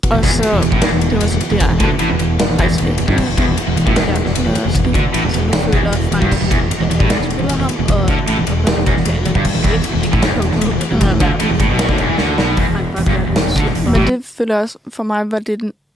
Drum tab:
CC |----------------|----------------|x---------------|----------------|
RD |x-x-x-x-x-x-x-x-|x-x-x-x-x-x-x-x-|--x-x-x-x-x-x-x-|x-x-x-x-x-x-x-x-|
HH |----------------|----------------|----------------|----------------|
SD |--------o-------|--------o--o----|--------o--o----|--------o-------|
BD |o-o----o--------|o-o-------o----o|o-o----o--------|o-o-------o----o|

CC |x---------------|----------------|x---------------|----------------|
RD |--x-x-x-x-x-x-x-|x-x-x-x-x-x-x-x-|--x-x-x-x-x-x-x-|x-x-x-x-x-x-----|
HH |----------------|----------------|----------------|----------------|
SD |--------o-------|--------o--o----|--------o--o----|--------o---o-o-|
BD |o-o----o--------|o-o-------o----o|o-o----o--------|o-o---o--o------|

CC |----------------|
RD |----------------|
HH |o---o---o---o---|
SD |--------o--o----|
BD |o----o----o---o-|